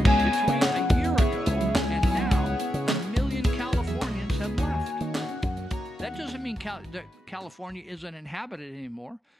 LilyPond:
<<
  \new Staff \with { instrumentName = "Soft synth lead" } { \time 4/4 \key cis \dorian \tempo 4 = 106 gis''4 fis''4 e''4 gis''8~ gis''32 gis''32 fis''16~ | fis''4.~ fis''16 r2 r16 | gis''4 fis''4 ais''8 fis''4 ais''8 | b''2. r4 | }
  \new Staff \with { instrumentName = "Analog polysynth" } { \time 4/4 \key cis \dorian << { r1 | r2 r8 <ais' fis''>16 <gis' e''>16 <fis' dis''>16 <e' cis''>16 <dis' b'>16 <b gis'>16~ | <b gis'>16 r2. r8. | r1 | } \\ { <b e' gis' cis''>4. r8 <b e' gis' cis''>4 r8 <b e' gis' cis''>8 | <b e' gis' cis''>4. r8 <b e' gis' cis''>8 r4. | <ais dis' fis' cis''>4. r8 <ais dis' fis' cis''>4 r8 <ais dis' fis' cis''>8 | <gis dis' fis' b'>4. r8 <gis dis' fis' b'>4 r8 <gis dis' fis' b'>8 | } >> }
  \new Staff \with { instrumentName = "Clean electric guitar" } { \time 4/4 \key cis \dorian cis'16 r8 b16 r16 cis'16 r16 cis'16 b16 r8 fis16 gis16 r8 gis16 | cis'16 r16 b16 r16 gis16 r8 cis'16 b16 r8 fis16 r8 gis16 b16 | dis'16 r8 ais16 r16 cis'16 r16 cis'16 ais16 r8 fis16 gis16 r8 gis16 | cis'16 r16 b16 r16 gis16 r8 cis'16 b16 r8 fis16 r8 gis16 b16 | }
  \new Staff \with { instrumentName = "String machine" } { \time 4/4 \key cis \dorian << { <cis e'>1~ | <cis e'>1 | <dis fis'>1~ | <dis fis'>1 | } \\ { <gis b>1~ | <gis b>1 | <ais cis'>1 | <gis b>1 | } >> }
  \new Staff \with { instrumentName = "Slap bass" } { \clef bass \time 4/4 \key cis \dorian cis,8 r16 cis8 r16 e,8 r8 cis,8 cis,8 b,,8 | cis,8 r16 cis8 r16 cis,8 r8 e,8 b,,8 cis,8 | dis,8 r16 dis8 r16 fis,8 r8 dis,8 dis,8 fis,,8 | gis,,8 r16 gis,8 r16 gis,,8 r8 b,,8 fis,,8 fis,,8 | }
  \new DrumStaff \with { instrumentName = "Drums" } \drummode { \time 4/4 <cymc bd>16 hh16 hh16 hh16 <hc sn>16 hh16 <hh bd>16 hh16 <hh bd>16 hh16 hh16 hh16 <hc sn>8 <hho bd>16 hh16 | <hh bd>16 hh16 hh16 hh16 <hc sn>16 hh16 <hh bd>16 hh16 <hh bd>16 hh16 <hh bd>16 hh16 <hc sn>8 <hho bd>16 hh16 | <hh bd>8 hh16 hh16 <hc sn>16 hh16 <hh bd>16 hh16 <hh bd>16 hh16 hh16 hh16 <hc sn>8 <hho bd>16 hh16 | <hh bd>16 hh16 hh16 hh16 <hc sn>8 <hho bd>16 hh16 <hh bd>16 hh16 <hh bd>16 hh16 <hc sn>16 hh16 <hho bd>16 hh16 | }
>>